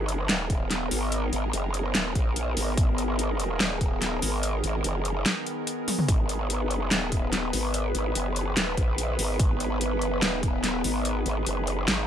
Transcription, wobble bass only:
0, 0, Header, 1, 2, 480
1, 0, Start_track
1, 0, Key_signature, 5, "minor"
1, 0, Tempo, 413793
1, 1298, Time_signature, 4, 2, 24, 8
1, 13993, End_track
2, 0, Start_track
2, 0, Title_t, "Wobble bass"
2, 0, Program_c, 0, 39
2, 0, Note_on_c, 0, 32, 101
2, 40, Note_off_c, 0, 32, 0
2, 40, Note_on_c, 0, 31, 101
2, 320, Note_off_c, 0, 31, 0
2, 338, Note_on_c, 0, 27, 97
2, 1040, Note_off_c, 0, 27, 0
2, 1057, Note_on_c, 0, 32, 97
2, 1519, Note_off_c, 0, 32, 0
2, 1537, Note_on_c, 0, 32, 95
2, 1759, Note_off_c, 0, 32, 0
2, 1777, Note_on_c, 0, 30, 96
2, 2239, Note_off_c, 0, 30, 0
2, 2257, Note_on_c, 0, 27, 99
2, 2479, Note_off_c, 0, 27, 0
2, 2498, Note_on_c, 0, 34, 94
2, 2960, Note_off_c, 0, 34, 0
2, 2977, Note_on_c, 0, 32, 101
2, 3199, Note_off_c, 0, 32, 0
2, 3218, Note_on_c, 0, 32, 101
2, 4160, Note_off_c, 0, 32, 0
2, 4178, Note_on_c, 0, 27, 99
2, 4880, Note_off_c, 0, 27, 0
2, 4898, Note_on_c, 0, 32, 101
2, 5360, Note_off_c, 0, 32, 0
2, 5378, Note_on_c, 0, 32, 99
2, 5600, Note_off_c, 0, 32, 0
2, 5618, Note_on_c, 0, 30, 96
2, 6080, Note_off_c, 0, 30, 0
2, 7058, Note_on_c, 0, 32, 96
2, 7719, Note_off_c, 0, 32, 0
2, 7719, Note_on_c, 0, 31, 96
2, 8000, Note_off_c, 0, 31, 0
2, 8018, Note_on_c, 0, 27, 93
2, 8720, Note_off_c, 0, 27, 0
2, 8737, Note_on_c, 0, 32, 98
2, 9199, Note_off_c, 0, 32, 0
2, 9218, Note_on_c, 0, 32, 98
2, 9440, Note_off_c, 0, 32, 0
2, 9457, Note_on_c, 0, 30, 95
2, 9920, Note_off_c, 0, 30, 0
2, 9938, Note_on_c, 0, 27, 102
2, 10160, Note_off_c, 0, 27, 0
2, 10178, Note_on_c, 0, 34, 97
2, 10640, Note_off_c, 0, 34, 0
2, 10658, Note_on_c, 0, 32, 102
2, 10880, Note_off_c, 0, 32, 0
2, 10898, Note_on_c, 0, 32, 97
2, 11559, Note_off_c, 0, 32, 0
2, 11559, Note_on_c, 0, 31, 97
2, 11840, Note_off_c, 0, 31, 0
2, 11858, Note_on_c, 0, 27, 98
2, 12560, Note_off_c, 0, 27, 0
2, 12578, Note_on_c, 0, 32, 95
2, 13040, Note_off_c, 0, 32, 0
2, 13058, Note_on_c, 0, 32, 98
2, 13280, Note_off_c, 0, 32, 0
2, 13298, Note_on_c, 0, 30, 94
2, 13760, Note_off_c, 0, 30, 0
2, 13778, Note_on_c, 0, 32, 97
2, 13993, Note_off_c, 0, 32, 0
2, 13993, End_track
0, 0, End_of_file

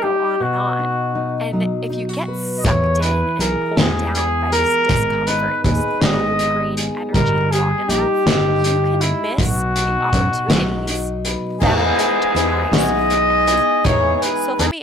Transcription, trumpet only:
0, 0, Header, 1, 2, 480
1, 0, Start_track
1, 0, Tempo, 747198
1, 254, Time_signature, 6, 3, 24, 8
1, 9450, End_track
2, 0, Start_track
2, 0, Title_t, "Trumpet"
2, 0, Program_c, 0, 56
2, 17, Note_on_c, 0, 67, 89
2, 266, Note_on_c, 0, 66, 73
2, 275, Note_off_c, 0, 67, 0
2, 983, Note_off_c, 0, 66, 0
2, 1657, Note_on_c, 0, 75, 58
2, 1697, Note_on_c, 0, 73, 83
2, 1707, Note_off_c, 0, 75, 0
2, 1931, Note_on_c, 0, 71, 80
2, 1940, Note_off_c, 0, 73, 0
2, 2177, Note_off_c, 0, 71, 0
2, 2184, Note_on_c, 0, 70, 74
2, 2423, Note_on_c, 0, 68, 75
2, 2433, Note_off_c, 0, 70, 0
2, 2663, Note_off_c, 0, 68, 0
2, 2668, Note_on_c, 0, 68, 83
2, 2890, Note_off_c, 0, 68, 0
2, 2906, Note_on_c, 0, 70, 102
2, 3385, Note_on_c, 0, 71, 83
2, 3394, Note_off_c, 0, 70, 0
2, 3616, Note_off_c, 0, 71, 0
2, 3620, Note_on_c, 0, 71, 80
2, 3864, Note_on_c, 0, 75, 98
2, 3873, Note_off_c, 0, 71, 0
2, 4406, Note_off_c, 0, 75, 0
2, 4586, Note_on_c, 0, 70, 89
2, 4826, Note_on_c, 0, 68, 84
2, 4835, Note_off_c, 0, 70, 0
2, 5064, Note_on_c, 0, 67, 89
2, 5074, Note_off_c, 0, 68, 0
2, 5788, Note_on_c, 0, 64, 80
2, 5798, Note_off_c, 0, 67, 0
2, 6015, Note_off_c, 0, 64, 0
2, 6019, Note_on_c, 0, 66, 82
2, 7195, Note_off_c, 0, 66, 0
2, 7451, Note_on_c, 0, 68, 78
2, 7500, Note_on_c, 0, 66, 66
2, 7510, Note_off_c, 0, 68, 0
2, 7548, Note_on_c, 0, 68, 86
2, 7558, Note_off_c, 0, 66, 0
2, 8178, Note_off_c, 0, 68, 0
2, 8187, Note_on_c, 0, 75, 103
2, 8898, Note_on_c, 0, 73, 86
2, 8908, Note_off_c, 0, 75, 0
2, 9088, Note_off_c, 0, 73, 0
2, 9088, Note_on_c, 0, 73, 64
2, 9135, Note_on_c, 0, 71, 82
2, 9145, Note_off_c, 0, 73, 0
2, 9378, Note_on_c, 0, 68, 70
2, 9388, Note_off_c, 0, 71, 0
2, 9419, Note_on_c, 0, 70, 59
2, 9429, Note_off_c, 0, 68, 0
2, 9450, Note_off_c, 0, 70, 0
2, 9450, End_track
0, 0, End_of_file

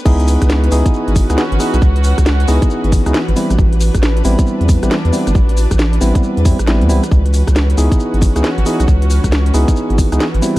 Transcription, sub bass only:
0, 0, Header, 1, 2, 480
1, 0, Start_track
1, 0, Tempo, 441176
1, 61, Time_signature, 4, 2, 24, 8
1, 11515, End_track
2, 0, Start_track
2, 0, Title_t, "Sub bass"
2, 0, Program_c, 0, 38
2, 60, Note_on_c, 0, 37, 104
2, 405, Note_off_c, 0, 37, 0
2, 452, Note_on_c, 0, 37, 90
2, 753, Note_off_c, 0, 37, 0
2, 779, Note_on_c, 0, 37, 87
2, 902, Note_off_c, 0, 37, 0
2, 1170, Note_on_c, 0, 32, 89
2, 1352, Note_off_c, 0, 32, 0
2, 1410, Note_on_c, 0, 37, 86
2, 1482, Note_off_c, 0, 37, 0
2, 1650, Note_on_c, 0, 32, 92
2, 1722, Note_off_c, 0, 32, 0
2, 1889, Note_on_c, 0, 35, 86
2, 1962, Note_off_c, 0, 35, 0
2, 1979, Note_on_c, 0, 37, 102
2, 2324, Note_off_c, 0, 37, 0
2, 2371, Note_on_c, 0, 37, 88
2, 2672, Note_off_c, 0, 37, 0
2, 2700, Note_on_c, 0, 37, 88
2, 2823, Note_off_c, 0, 37, 0
2, 3089, Note_on_c, 0, 32, 88
2, 3272, Note_off_c, 0, 32, 0
2, 3331, Note_on_c, 0, 37, 83
2, 3403, Note_off_c, 0, 37, 0
2, 3572, Note_on_c, 0, 32, 89
2, 3643, Note_off_c, 0, 32, 0
2, 3810, Note_on_c, 0, 33, 84
2, 3882, Note_off_c, 0, 33, 0
2, 3900, Note_on_c, 0, 33, 103
2, 4245, Note_off_c, 0, 33, 0
2, 4292, Note_on_c, 0, 33, 88
2, 4593, Note_off_c, 0, 33, 0
2, 4621, Note_on_c, 0, 33, 87
2, 4743, Note_off_c, 0, 33, 0
2, 5012, Note_on_c, 0, 40, 89
2, 5193, Note_off_c, 0, 40, 0
2, 5251, Note_on_c, 0, 33, 84
2, 5323, Note_off_c, 0, 33, 0
2, 5494, Note_on_c, 0, 40, 94
2, 5564, Note_off_c, 0, 40, 0
2, 5734, Note_on_c, 0, 31, 85
2, 5804, Note_off_c, 0, 31, 0
2, 5821, Note_on_c, 0, 33, 104
2, 6165, Note_off_c, 0, 33, 0
2, 6213, Note_on_c, 0, 33, 89
2, 6513, Note_off_c, 0, 33, 0
2, 6542, Note_on_c, 0, 33, 90
2, 6664, Note_off_c, 0, 33, 0
2, 6933, Note_on_c, 0, 40, 87
2, 7113, Note_off_c, 0, 40, 0
2, 7174, Note_on_c, 0, 33, 86
2, 7413, Note_on_c, 0, 40, 104
2, 7429, Note_off_c, 0, 33, 0
2, 7501, Note_on_c, 0, 36, 87
2, 7518, Note_off_c, 0, 40, 0
2, 7623, Note_off_c, 0, 36, 0
2, 7740, Note_on_c, 0, 37, 100
2, 8085, Note_off_c, 0, 37, 0
2, 8132, Note_on_c, 0, 37, 89
2, 8433, Note_off_c, 0, 37, 0
2, 8460, Note_on_c, 0, 37, 88
2, 8583, Note_off_c, 0, 37, 0
2, 8852, Note_on_c, 0, 32, 88
2, 9033, Note_off_c, 0, 32, 0
2, 9093, Note_on_c, 0, 37, 86
2, 9164, Note_off_c, 0, 37, 0
2, 9331, Note_on_c, 0, 32, 90
2, 9403, Note_off_c, 0, 32, 0
2, 9573, Note_on_c, 0, 35, 84
2, 9643, Note_off_c, 0, 35, 0
2, 9660, Note_on_c, 0, 37, 102
2, 10005, Note_off_c, 0, 37, 0
2, 10052, Note_on_c, 0, 37, 89
2, 10353, Note_off_c, 0, 37, 0
2, 10379, Note_on_c, 0, 37, 89
2, 10502, Note_off_c, 0, 37, 0
2, 10770, Note_on_c, 0, 32, 89
2, 10952, Note_off_c, 0, 32, 0
2, 11010, Note_on_c, 0, 37, 87
2, 11082, Note_off_c, 0, 37, 0
2, 11251, Note_on_c, 0, 32, 93
2, 11323, Note_off_c, 0, 32, 0
2, 11515, End_track
0, 0, End_of_file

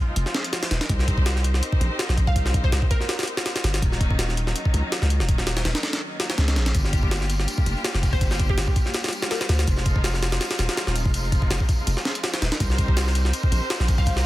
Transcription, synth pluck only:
0, 0, Header, 1, 2, 480
1, 0, Start_track
1, 0, Tempo, 365854
1, 1176, Time_signature, 4, 2, 24, 8
1, 18703, End_track
2, 0, Start_track
2, 0, Title_t, "Synth pluck"
2, 0, Program_c, 0, 84
2, 2982, Note_on_c, 0, 77, 92
2, 3268, Note_off_c, 0, 77, 0
2, 3464, Note_on_c, 0, 72, 90
2, 3749, Note_off_c, 0, 72, 0
2, 3812, Note_on_c, 0, 70, 91
2, 4294, Note_off_c, 0, 70, 0
2, 10663, Note_on_c, 0, 72, 92
2, 10948, Note_off_c, 0, 72, 0
2, 11148, Note_on_c, 0, 67, 97
2, 11431, Note_off_c, 0, 67, 0
2, 12215, Note_on_c, 0, 70, 89
2, 12319, Note_off_c, 0, 70, 0
2, 12341, Note_on_c, 0, 72, 94
2, 12746, Note_off_c, 0, 72, 0
2, 18344, Note_on_c, 0, 77, 89
2, 18629, Note_off_c, 0, 77, 0
2, 18703, End_track
0, 0, End_of_file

